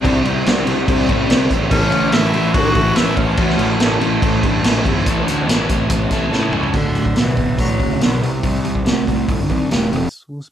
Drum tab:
CC |x-x-x-x-x-x-x-x-|x-x-x-x-x-x-x-x-|x-x-x-x-x-x-x-x-|----------------|
HH |----------------|----------------|----------------|x-x-x-x-x-x-----|
SD |----o-------o---|----o-------o---|-o--o-------o---|----o-----o-o---|
T1 |----------------|----------------|----------------|-------------o--|
T2 |----------------|----------------|----------------|--------------o-|
FT |----------------|----------------|----------------|---------------o|
BD |o-------o-o---o-|o-------o-o---o-|o-------o-o---o-|o-----o-o-o-----|

CC |x---------------|----------------|
HH |--o-o-o-o-o-o-o-|o-o-o-o-o-o-o-o-|
SD |----o-------o---|----o-------o---|
T1 |----------------|----------------|
T2 |----------------|----------------|
FT |----------------|----------------|
BD |o--o--o-o-o-----|o--o--o-o-o-----|